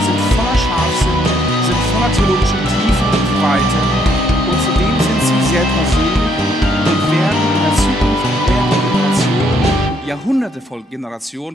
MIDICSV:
0, 0, Header, 1, 6, 480
1, 0, Start_track
1, 0, Key_signature, 1, "major"
1, 0, Tempo, 465839
1, 323, Time_signature, 4, 2, 24, 8
1, 11703, End_track
2, 0, Start_track
2, 0, Title_t, "Lead electric guitar"
2, 0, Program_c, 0, 29
2, 0, Note_on_c, 0, 70, 98
2, 185, Note_off_c, 0, 70, 0
2, 189, Note_on_c, 0, 71, 99
2, 1290, Note_on_c, 0, 75, 100
2, 1312, Note_off_c, 0, 71, 0
2, 1736, Note_off_c, 0, 75, 0
2, 1764, Note_on_c, 0, 71, 94
2, 2101, Note_off_c, 0, 71, 0
2, 2247, Note_on_c, 0, 74, 103
2, 2583, Note_off_c, 0, 74, 0
2, 2607, Note_on_c, 0, 78, 94
2, 2720, Note_off_c, 0, 78, 0
2, 2726, Note_on_c, 0, 76, 104
2, 3063, Note_off_c, 0, 76, 0
2, 3097, Note_on_c, 0, 74, 95
2, 3318, Note_off_c, 0, 74, 0
2, 3331, Note_on_c, 0, 74, 98
2, 3555, Note_off_c, 0, 74, 0
2, 3571, Note_on_c, 0, 74, 94
2, 3786, Note_off_c, 0, 74, 0
2, 3798, Note_on_c, 0, 74, 97
2, 4034, Note_off_c, 0, 74, 0
2, 4038, Note_on_c, 0, 75, 95
2, 5143, Note_on_c, 0, 72, 90
2, 5159, Note_off_c, 0, 75, 0
2, 5606, Note_off_c, 0, 72, 0
2, 5618, Note_on_c, 0, 72, 93
2, 5951, Note_off_c, 0, 72, 0
2, 6110, Note_on_c, 0, 75, 110
2, 6438, Note_off_c, 0, 75, 0
2, 6458, Note_on_c, 0, 79, 101
2, 6819, Note_on_c, 0, 77, 107
2, 6826, Note_off_c, 0, 79, 0
2, 7062, Note_off_c, 0, 77, 0
2, 7066, Note_on_c, 0, 75, 95
2, 7306, Note_on_c, 0, 72, 98
2, 7307, Note_off_c, 0, 75, 0
2, 7546, Note_off_c, 0, 72, 0
2, 7554, Note_on_c, 0, 70, 83
2, 8001, Note_off_c, 0, 70, 0
2, 8005, Note_on_c, 0, 71, 85
2, 9403, Note_off_c, 0, 71, 0
2, 9912, Note_on_c, 0, 67, 94
2, 10141, Note_off_c, 0, 67, 0
2, 11703, End_track
3, 0, Start_track
3, 0, Title_t, "Distorted electric guitar"
3, 0, Program_c, 1, 30
3, 0, Note_on_c, 1, 51, 90
3, 0, Note_on_c, 1, 58, 106
3, 0, Note_on_c, 1, 63, 104
3, 300, Note_off_c, 1, 51, 0
3, 311, Note_off_c, 1, 58, 0
3, 319, Note_off_c, 1, 63, 0
3, 11703, End_track
4, 0, Start_track
4, 0, Title_t, "Overdriven electric guitar"
4, 0, Program_c, 2, 29
4, 0, Note_on_c, 2, 51, 89
4, 68, Note_on_c, 2, 63, 83
4, 88, Note_on_c, 2, 58, 70
4, 98, Note_on_c, 2, 55, 66
4, 301, Note_off_c, 2, 51, 0
4, 301, Note_off_c, 2, 63, 0
4, 305, Note_on_c, 2, 47, 89
4, 311, Note_off_c, 2, 58, 0
4, 315, Note_off_c, 2, 55, 0
4, 319, Note_on_c, 2, 54, 97
4, 326, Note_on_c, 2, 59, 97
4, 335, Note_on_c, 2, 63, 100
4, 536, Note_off_c, 2, 63, 0
4, 548, Note_on_c, 2, 63, 76
4, 559, Note_off_c, 2, 59, 0
4, 563, Note_off_c, 2, 54, 0
4, 563, Note_on_c, 2, 59, 73
4, 576, Note_on_c, 2, 54, 67
4, 783, Note_off_c, 2, 47, 0
4, 794, Note_off_c, 2, 54, 0
4, 795, Note_on_c, 2, 47, 84
4, 806, Note_on_c, 2, 54, 93
4, 808, Note_off_c, 2, 63, 0
4, 809, Note_off_c, 2, 59, 0
4, 813, Note_on_c, 2, 59, 102
4, 820, Note_on_c, 2, 63, 114
4, 1019, Note_off_c, 2, 63, 0
4, 1031, Note_on_c, 2, 63, 75
4, 1042, Note_off_c, 2, 59, 0
4, 1046, Note_on_c, 2, 59, 72
4, 1052, Note_off_c, 2, 54, 0
4, 1064, Note_on_c, 2, 54, 63
4, 1268, Note_off_c, 2, 47, 0
4, 1277, Note_off_c, 2, 54, 0
4, 1281, Note_on_c, 2, 47, 82
4, 1284, Note_off_c, 2, 59, 0
4, 1289, Note_on_c, 2, 54, 82
4, 1296, Note_off_c, 2, 63, 0
4, 1297, Note_on_c, 2, 59, 92
4, 1308, Note_on_c, 2, 63, 96
4, 1507, Note_off_c, 2, 63, 0
4, 1520, Note_on_c, 2, 63, 69
4, 1523, Note_off_c, 2, 59, 0
4, 1534, Note_off_c, 2, 54, 0
4, 1535, Note_on_c, 2, 59, 62
4, 1546, Note_on_c, 2, 54, 56
4, 1738, Note_off_c, 2, 47, 0
4, 1750, Note_on_c, 2, 47, 97
4, 1752, Note_off_c, 2, 54, 0
4, 1758, Note_off_c, 2, 59, 0
4, 1764, Note_on_c, 2, 54, 94
4, 1765, Note_off_c, 2, 63, 0
4, 1770, Note_on_c, 2, 59, 94
4, 1778, Note_on_c, 2, 63, 102
4, 1987, Note_off_c, 2, 63, 0
4, 1999, Note_on_c, 2, 63, 67
4, 2002, Note_off_c, 2, 59, 0
4, 2011, Note_off_c, 2, 54, 0
4, 2015, Note_on_c, 2, 59, 64
4, 2024, Note_on_c, 2, 54, 57
4, 2225, Note_off_c, 2, 47, 0
4, 2230, Note_off_c, 2, 63, 0
4, 2232, Note_on_c, 2, 43, 94
4, 2238, Note_off_c, 2, 59, 0
4, 2242, Note_off_c, 2, 54, 0
4, 2242, Note_on_c, 2, 50, 93
4, 2248, Note_on_c, 2, 55, 82
4, 2254, Note_on_c, 2, 59, 99
4, 2262, Note_on_c, 2, 62, 102
4, 2469, Note_off_c, 2, 62, 0
4, 2481, Note_on_c, 2, 62, 75
4, 2483, Note_off_c, 2, 59, 0
4, 2495, Note_on_c, 2, 59, 65
4, 2505, Note_off_c, 2, 55, 0
4, 2509, Note_on_c, 2, 55, 61
4, 2704, Note_off_c, 2, 43, 0
4, 2712, Note_off_c, 2, 50, 0
4, 2717, Note_on_c, 2, 43, 83
4, 2724, Note_off_c, 2, 59, 0
4, 2724, Note_on_c, 2, 50, 92
4, 2727, Note_off_c, 2, 55, 0
4, 2730, Note_off_c, 2, 62, 0
4, 2731, Note_on_c, 2, 55, 84
4, 2737, Note_on_c, 2, 59, 88
4, 2742, Note_on_c, 2, 62, 93
4, 2946, Note_off_c, 2, 62, 0
4, 2958, Note_on_c, 2, 62, 78
4, 2960, Note_off_c, 2, 59, 0
4, 2972, Note_on_c, 2, 59, 68
4, 2982, Note_off_c, 2, 55, 0
4, 2986, Note_on_c, 2, 55, 64
4, 3180, Note_off_c, 2, 50, 0
4, 3193, Note_on_c, 2, 50, 78
4, 3201, Note_off_c, 2, 55, 0
4, 3202, Note_off_c, 2, 59, 0
4, 3204, Note_off_c, 2, 43, 0
4, 3205, Note_on_c, 2, 55, 80
4, 3212, Note_off_c, 2, 62, 0
4, 3215, Note_on_c, 2, 59, 84
4, 3225, Note_on_c, 2, 62, 98
4, 3420, Note_off_c, 2, 62, 0
4, 3433, Note_on_c, 2, 62, 76
4, 3441, Note_off_c, 2, 59, 0
4, 3453, Note_on_c, 2, 59, 66
4, 3459, Note_off_c, 2, 55, 0
4, 3463, Note_on_c, 2, 55, 65
4, 3672, Note_off_c, 2, 50, 0
4, 3680, Note_on_c, 2, 43, 86
4, 3685, Note_on_c, 2, 50, 100
4, 3687, Note_off_c, 2, 59, 0
4, 3689, Note_off_c, 2, 55, 0
4, 3693, Note_off_c, 2, 62, 0
4, 3693, Note_on_c, 2, 55, 114
4, 3699, Note_on_c, 2, 59, 102
4, 3705, Note_on_c, 2, 62, 109
4, 3905, Note_off_c, 2, 62, 0
4, 3917, Note_on_c, 2, 62, 73
4, 3921, Note_off_c, 2, 59, 0
4, 3934, Note_on_c, 2, 59, 61
4, 3942, Note_off_c, 2, 55, 0
4, 3946, Note_on_c, 2, 55, 62
4, 4151, Note_off_c, 2, 62, 0
4, 4152, Note_off_c, 2, 43, 0
4, 4155, Note_off_c, 2, 50, 0
4, 4159, Note_off_c, 2, 59, 0
4, 4162, Note_on_c, 2, 48, 88
4, 4172, Note_off_c, 2, 55, 0
4, 4176, Note_on_c, 2, 55, 104
4, 4184, Note_on_c, 2, 60, 104
4, 4192, Note_on_c, 2, 63, 106
4, 4407, Note_off_c, 2, 63, 0
4, 4411, Note_on_c, 2, 63, 81
4, 4412, Note_off_c, 2, 60, 0
4, 4425, Note_on_c, 2, 60, 64
4, 4434, Note_off_c, 2, 55, 0
4, 4438, Note_on_c, 2, 55, 71
4, 4629, Note_off_c, 2, 48, 0
4, 4641, Note_on_c, 2, 48, 84
4, 4647, Note_off_c, 2, 60, 0
4, 4650, Note_off_c, 2, 55, 0
4, 4654, Note_on_c, 2, 55, 85
4, 4660, Note_on_c, 2, 60, 99
4, 4667, Note_off_c, 2, 63, 0
4, 4671, Note_on_c, 2, 63, 99
4, 4887, Note_off_c, 2, 63, 0
4, 4892, Note_on_c, 2, 63, 86
4, 4897, Note_off_c, 2, 60, 0
4, 4909, Note_on_c, 2, 60, 78
4, 4918, Note_off_c, 2, 55, 0
4, 4922, Note_on_c, 2, 55, 69
4, 5121, Note_off_c, 2, 48, 0
4, 5134, Note_on_c, 2, 48, 78
4, 5139, Note_off_c, 2, 60, 0
4, 5142, Note_off_c, 2, 55, 0
4, 5146, Note_on_c, 2, 55, 83
4, 5149, Note_off_c, 2, 63, 0
4, 5152, Note_on_c, 2, 60, 93
4, 5161, Note_on_c, 2, 63, 82
4, 5353, Note_off_c, 2, 63, 0
4, 5365, Note_on_c, 2, 63, 74
4, 5370, Note_off_c, 2, 60, 0
4, 5382, Note_on_c, 2, 60, 74
4, 5391, Note_off_c, 2, 55, 0
4, 5395, Note_on_c, 2, 55, 59
4, 5583, Note_off_c, 2, 48, 0
4, 5595, Note_on_c, 2, 48, 95
4, 5604, Note_off_c, 2, 60, 0
4, 5607, Note_off_c, 2, 55, 0
4, 5611, Note_on_c, 2, 55, 116
4, 5614, Note_off_c, 2, 63, 0
4, 5616, Note_on_c, 2, 60, 116
4, 5626, Note_on_c, 2, 63, 102
4, 5836, Note_off_c, 2, 63, 0
4, 5848, Note_on_c, 2, 63, 78
4, 5849, Note_off_c, 2, 60, 0
4, 5862, Note_on_c, 2, 60, 68
4, 5871, Note_off_c, 2, 55, 0
4, 5875, Note_on_c, 2, 55, 61
4, 6070, Note_off_c, 2, 48, 0
4, 6077, Note_off_c, 2, 63, 0
4, 6077, Note_on_c, 2, 51, 105
4, 6083, Note_off_c, 2, 60, 0
4, 6087, Note_off_c, 2, 55, 0
4, 6091, Note_on_c, 2, 55, 88
4, 6099, Note_on_c, 2, 58, 104
4, 6104, Note_on_c, 2, 63, 115
4, 6311, Note_off_c, 2, 63, 0
4, 6324, Note_on_c, 2, 63, 77
4, 6326, Note_off_c, 2, 58, 0
4, 6339, Note_on_c, 2, 58, 70
4, 6345, Note_off_c, 2, 55, 0
4, 6349, Note_on_c, 2, 55, 56
4, 6550, Note_off_c, 2, 51, 0
4, 6562, Note_on_c, 2, 51, 96
4, 6568, Note_off_c, 2, 58, 0
4, 6571, Note_off_c, 2, 55, 0
4, 6575, Note_on_c, 2, 55, 85
4, 6577, Note_off_c, 2, 63, 0
4, 6581, Note_on_c, 2, 58, 94
4, 6589, Note_on_c, 2, 63, 91
4, 6784, Note_off_c, 2, 63, 0
4, 6796, Note_on_c, 2, 63, 83
4, 6804, Note_off_c, 2, 58, 0
4, 6817, Note_on_c, 2, 58, 64
4, 6822, Note_off_c, 2, 55, 0
4, 6827, Note_on_c, 2, 55, 61
4, 7038, Note_off_c, 2, 51, 0
4, 7050, Note_on_c, 2, 51, 82
4, 7059, Note_off_c, 2, 58, 0
4, 7060, Note_off_c, 2, 55, 0
4, 7064, Note_on_c, 2, 55, 88
4, 7069, Note_off_c, 2, 63, 0
4, 7071, Note_on_c, 2, 58, 93
4, 7081, Note_on_c, 2, 63, 91
4, 7272, Note_off_c, 2, 63, 0
4, 7284, Note_on_c, 2, 63, 72
4, 7291, Note_off_c, 2, 58, 0
4, 7303, Note_on_c, 2, 58, 69
4, 7314, Note_off_c, 2, 55, 0
4, 7318, Note_on_c, 2, 55, 65
4, 7511, Note_off_c, 2, 51, 0
4, 7523, Note_on_c, 2, 51, 104
4, 7530, Note_off_c, 2, 55, 0
4, 7530, Note_off_c, 2, 58, 0
4, 7534, Note_on_c, 2, 55, 96
4, 7541, Note_off_c, 2, 63, 0
4, 7542, Note_on_c, 2, 58, 99
4, 7553, Note_on_c, 2, 63, 109
4, 7751, Note_off_c, 2, 63, 0
4, 7763, Note_on_c, 2, 63, 80
4, 7766, Note_off_c, 2, 58, 0
4, 7778, Note_on_c, 2, 58, 69
4, 7790, Note_off_c, 2, 55, 0
4, 7794, Note_on_c, 2, 55, 61
4, 7993, Note_off_c, 2, 51, 0
4, 7993, Note_off_c, 2, 63, 0
4, 7998, Note_on_c, 2, 43, 87
4, 8001, Note_off_c, 2, 58, 0
4, 8003, Note_on_c, 2, 50, 96
4, 8007, Note_off_c, 2, 55, 0
4, 8011, Note_on_c, 2, 55, 111
4, 8020, Note_on_c, 2, 59, 116
4, 8026, Note_on_c, 2, 62, 104
4, 8227, Note_off_c, 2, 62, 0
4, 8239, Note_on_c, 2, 62, 73
4, 8240, Note_off_c, 2, 59, 0
4, 8253, Note_on_c, 2, 59, 70
4, 8257, Note_off_c, 2, 55, 0
4, 8269, Note_on_c, 2, 55, 64
4, 8457, Note_off_c, 2, 43, 0
4, 8466, Note_off_c, 2, 50, 0
4, 8470, Note_on_c, 2, 43, 93
4, 8471, Note_off_c, 2, 55, 0
4, 8477, Note_off_c, 2, 59, 0
4, 8478, Note_on_c, 2, 50, 89
4, 8483, Note_on_c, 2, 55, 90
4, 8485, Note_off_c, 2, 62, 0
4, 8490, Note_on_c, 2, 59, 100
4, 8497, Note_on_c, 2, 62, 100
4, 8702, Note_off_c, 2, 62, 0
4, 8714, Note_on_c, 2, 62, 76
4, 8717, Note_off_c, 2, 59, 0
4, 8729, Note_on_c, 2, 59, 74
4, 8732, Note_off_c, 2, 55, 0
4, 8744, Note_on_c, 2, 55, 60
4, 8938, Note_off_c, 2, 50, 0
4, 8950, Note_on_c, 2, 50, 86
4, 8955, Note_off_c, 2, 55, 0
4, 8959, Note_off_c, 2, 43, 0
4, 8961, Note_off_c, 2, 59, 0
4, 8967, Note_off_c, 2, 62, 0
4, 8968, Note_on_c, 2, 55, 77
4, 8973, Note_on_c, 2, 59, 94
4, 8980, Note_on_c, 2, 62, 91
4, 9190, Note_off_c, 2, 62, 0
4, 9203, Note_on_c, 2, 62, 77
4, 9207, Note_off_c, 2, 59, 0
4, 9214, Note_off_c, 2, 55, 0
4, 9220, Note_on_c, 2, 59, 70
4, 9226, Note_on_c, 2, 55, 62
4, 9428, Note_off_c, 2, 50, 0
4, 9432, Note_on_c, 2, 43, 103
4, 9437, Note_off_c, 2, 55, 0
4, 9439, Note_off_c, 2, 59, 0
4, 9440, Note_on_c, 2, 50, 103
4, 9446, Note_off_c, 2, 62, 0
4, 9449, Note_on_c, 2, 55, 109
4, 9452, Note_on_c, 2, 59, 108
4, 9458, Note_on_c, 2, 62, 105
4, 9656, Note_off_c, 2, 62, 0
4, 9669, Note_on_c, 2, 62, 70
4, 9675, Note_off_c, 2, 59, 0
4, 9685, Note_off_c, 2, 55, 0
4, 9687, Note_on_c, 2, 59, 69
4, 9697, Note_on_c, 2, 55, 62
4, 9903, Note_off_c, 2, 62, 0
4, 9904, Note_off_c, 2, 43, 0
4, 9908, Note_off_c, 2, 50, 0
4, 9912, Note_off_c, 2, 59, 0
4, 9917, Note_off_c, 2, 55, 0
4, 9918, Note_on_c, 2, 43, 94
4, 9927, Note_on_c, 2, 50, 105
4, 9934, Note_on_c, 2, 55, 96
4, 10113, Note_off_c, 2, 43, 0
4, 10118, Note_off_c, 2, 50, 0
4, 10122, Note_off_c, 2, 55, 0
4, 11703, End_track
5, 0, Start_track
5, 0, Title_t, "Fingered electric bass"
5, 0, Program_c, 3, 33
5, 0, Note_on_c, 3, 43, 103
5, 275, Note_off_c, 3, 43, 0
5, 322, Note_on_c, 3, 35, 102
5, 432, Note_off_c, 3, 35, 0
5, 564, Note_on_c, 3, 35, 111
5, 673, Note_off_c, 3, 35, 0
5, 799, Note_on_c, 3, 39, 93
5, 911, Note_off_c, 3, 39, 0
5, 1045, Note_on_c, 3, 39, 91
5, 1485, Note_off_c, 3, 39, 0
5, 1524, Note_on_c, 3, 47, 82
5, 1744, Note_off_c, 3, 47, 0
5, 1761, Note_on_c, 3, 32, 101
5, 2204, Note_off_c, 3, 32, 0
5, 2249, Note_on_c, 3, 31, 106
5, 2358, Note_off_c, 3, 31, 0
5, 2491, Note_on_c, 3, 31, 104
5, 2600, Note_off_c, 3, 31, 0
5, 2723, Note_on_c, 3, 35, 92
5, 2835, Note_off_c, 3, 35, 0
5, 2978, Note_on_c, 3, 35, 89
5, 3414, Note_off_c, 3, 35, 0
5, 3448, Note_on_c, 3, 43, 89
5, 3669, Note_off_c, 3, 43, 0
5, 3688, Note_on_c, 3, 35, 95
5, 4129, Note_off_c, 3, 35, 0
5, 4186, Note_on_c, 3, 36, 98
5, 4289, Note_off_c, 3, 36, 0
5, 4423, Note_on_c, 3, 36, 116
5, 4528, Note_off_c, 3, 36, 0
5, 4653, Note_on_c, 3, 39, 86
5, 4762, Note_off_c, 3, 39, 0
5, 4906, Note_on_c, 3, 39, 104
5, 5339, Note_off_c, 3, 39, 0
5, 5374, Note_on_c, 3, 48, 88
5, 5593, Note_off_c, 3, 48, 0
5, 5617, Note_on_c, 3, 36, 95
5, 6054, Note_off_c, 3, 36, 0
5, 6105, Note_on_c, 3, 39, 106
5, 6209, Note_off_c, 3, 39, 0
5, 6343, Note_on_c, 3, 39, 99
5, 6448, Note_off_c, 3, 39, 0
5, 6582, Note_on_c, 3, 43, 100
5, 6687, Note_off_c, 3, 43, 0
5, 6823, Note_on_c, 3, 43, 90
5, 7257, Note_off_c, 3, 43, 0
5, 7290, Note_on_c, 3, 51, 86
5, 7510, Note_off_c, 3, 51, 0
5, 7530, Note_on_c, 3, 43, 99
5, 7969, Note_off_c, 3, 43, 0
5, 8019, Note_on_c, 3, 43, 100
5, 8125, Note_off_c, 3, 43, 0
5, 8260, Note_on_c, 3, 43, 110
5, 8365, Note_off_c, 3, 43, 0
5, 8490, Note_on_c, 3, 47, 86
5, 8600, Note_off_c, 3, 47, 0
5, 8736, Note_on_c, 3, 47, 97
5, 9171, Note_off_c, 3, 47, 0
5, 9210, Note_on_c, 3, 55, 81
5, 9427, Note_off_c, 3, 55, 0
5, 9447, Note_on_c, 3, 47, 95
5, 9885, Note_off_c, 3, 47, 0
5, 9928, Note_on_c, 3, 31, 102
5, 10150, Note_off_c, 3, 31, 0
5, 11703, End_track
6, 0, Start_track
6, 0, Title_t, "Drums"
6, 79, Note_on_c, 9, 49, 62
6, 182, Note_off_c, 9, 49, 0
6, 318, Note_on_c, 9, 49, 93
6, 321, Note_on_c, 9, 36, 120
6, 421, Note_off_c, 9, 49, 0
6, 424, Note_off_c, 9, 36, 0
6, 563, Note_on_c, 9, 36, 86
6, 566, Note_on_c, 9, 49, 61
6, 666, Note_off_c, 9, 36, 0
6, 669, Note_off_c, 9, 49, 0
6, 801, Note_on_c, 9, 49, 89
6, 904, Note_off_c, 9, 49, 0
6, 1045, Note_on_c, 9, 36, 83
6, 1045, Note_on_c, 9, 49, 68
6, 1148, Note_off_c, 9, 36, 0
6, 1148, Note_off_c, 9, 49, 0
6, 1285, Note_on_c, 9, 49, 90
6, 1296, Note_on_c, 9, 38, 109
6, 1388, Note_off_c, 9, 49, 0
6, 1399, Note_off_c, 9, 38, 0
6, 1527, Note_on_c, 9, 49, 74
6, 1631, Note_off_c, 9, 49, 0
6, 1766, Note_on_c, 9, 49, 88
6, 1869, Note_off_c, 9, 49, 0
6, 2010, Note_on_c, 9, 49, 62
6, 2113, Note_off_c, 9, 49, 0
6, 2251, Note_on_c, 9, 36, 105
6, 2252, Note_on_c, 9, 49, 85
6, 2354, Note_off_c, 9, 36, 0
6, 2355, Note_off_c, 9, 49, 0
6, 2493, Note_on_c, 9, 36, 89
6, 2494, Note_on_c, 9, 49, 64
6, 2596, Note_off_c, 9, 36, 0
6, 2597, Note_off_c, 9, 49, 0
6, 2737, Note_on_c, 9, 49, 88
6, 2840, Note_off_c, 9, 49, 0
6, 2869, Note_on_c, 9, 38, 34
6, 2972, Note_off_c, 9, 38, 0
6, 2976, Note_on_c, 9, 36, 84
6, 2976, Note_on_c, 9, 49, 62
6, 3079, Note_off_c, 9, 36, 0
6, 3079, Note_off_c, 9, 49, 0
6, 3218, Note_on_c, 9, 49, 82
6, 3230, Note_on_c, 9, 38, 114
6, 3321, Note_off_c, 9, 49, 0
6, 3333, Note_off_c, 9, 38, 0
6, 3462, Note_on_c, 9, 49, 65
6, 3565, Note_off_c, 9, 49, 0
6, 3702, Note_on_c, 9, 49, 85
6, 3805, Note_off_c, 9, 49, 0
6, 3947, Note_on_c, 9, 49, 68
6, 4050, Note_off_c, 9, 49, 0
6, 4183, Note_on_c, 9, 36, 114
6, 4184, Note_on_c, 9, 49, 87
6, 4286, Note_off_c, 9, 36, 0
6, 4287, Note_off_c, 9, 49, 0
6, 4423, Note_on_c, 9, 36, 83
6, 4425, Note_on_c, 9, 49, 60
6, 4526, Note_off_c, 9, 36, 0
6, 4528, Note_off_c, 9, 49, 0
6, 4663, Note_on_c, 9, 49, 96
6, 4766, Note_off_c, 9, 49, 0
6, 4903, Note_on_c, 9, 36, 94
6, 4903, Note_on_c, 9, 49, 64
6, 5006, Note_off_c, 9, 49, 0
6, 5007, Note_off_c, 9, 36, 0
6, 5142, Note_on_c, 9, 49, 92
6, 5153, Note_on_c, 9, 38, 101
6, 5245, Note_off_c, 9, 49, 0
6, 5256, Note_off_c, 9, 38, 0
6, 5385, Note_on_c, 9, 49, 74
6, 5489, Note_off_c, 9, 49, 0
6, 5621, Note_on_c, 9, 49, 103
6, 5724, Note_off_c, 9, 49, 0
6, 5863, Note_on_c, 9, 49, 76
6, 5967, Note_off_c, 9, 49, 0
6, 6103, Note_on_c, 9, 36, 107
6, 6105, Note_on_c, 9, 49, 97
6, 6206, Note_off_c, 9, 36, 0
6, 6208, Note_off_c, 9, 49, 0
6, 6342, Note_on_c, 9, 36, 84
6, 6345, Note_on_c, 9, 49, 66
6, 6445, Note_off_c, 9, 36, 0
6, 6448, Note_off_c, 9, 49, 0
6, 6581, Note_on_c, 9, 49, 81
6, 6685, Note_off_c, 9, 49, 0
6, 6822, Note_on_c, 9, 36, 85
6, 6825, Note_on_c, 9, 49, 68
6, 6925, Note_off_c, 9, 36, 0
6, 6928, Note_off_c, 9, 49, 0
6, 7061, Note_on_c, 9, 49, 82
6, 7072, Note_on_c, 9, 38, 108
6, 7164, Note_off_c, 9, 49, 0
6, 7175, Note_off_c, 9, 38, 0
6, 7301, Note_on_c, 9, 49, 60
6, 7404, Note_off_c, 9, 49, 0
6, 7538, Note_on_c, 9, 49, 85
6, 7641, Note_off_c, 9, 49, 0
6, 7782, Note_on_c, 9, 49, 66
6, 7885, Note_off_c, 9, 49, 0
6, 8016, Note_on_c, 9, 49, 79
6, 8017, Note_on_c, 9, 36, 105
6, 8119, Note_off_c, 9, 49, 0
6, 8120, Note_off_c, 9, 36, 0
6, 8257, Note_on_c, 9, 36, 85
6, 8259, Note_on_c, 9, 49, 54
6, 8360, Note_off_c, 9, 36, 0
6, 8362, Note_off_c, 9, 49, 0
6, 8495, Note_on_c, 9, 49, 86
6, 8598, Note_off_c, 9, 49, 0
6, 8736, Note_on_c, 9, 36, 94
6, 8736, Note_on_c, 9, 49, 61
6, 8839, Note_off_c, 9, 36, 0
6, 8839, Note_off_c, 9, 49, 0
6, 8973, Note_on_c, 9, 49, 78
6, 8985, Note_on_c, 9, 38, 120
6, 9076, Note_off_c, 9, 49, 0
6, 9088, Note_off_c, 9, 38, 0
6, 9215, Note_on_c, 9, 49, 72
6, 9318, Note_off_c, 9, 49, 0
6, 9465, Note_on_c, 9, 38, 69
6, 9568, Note_off_c, 9, 38, 0
6, 9688, Note_on_c, 9, 45, 102
6, 9791, Note_off_c, 9, 45, 0
6, 9813, Note_on_c, 9, 43, 92
6, 9916, Note_off_c, 9, 43, 0
6, 9930, Note_on_c, 9, 43, 102
6, 9941, Note_on_c, 9, 38, 108
6, 10033, Note_off_c, 9, 43, 0
6, 10044, Note_off_c, 9, 38, 0
6, 11703, End_track
0, 0, End_of_file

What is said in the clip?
sind voller Scharfsinn, sind voller theologischer Tiefe und Weite. Und zudem sind sie sehr persönlich und werden in der Zukunft mehrere Generationen, Jahrhunderte von Generationen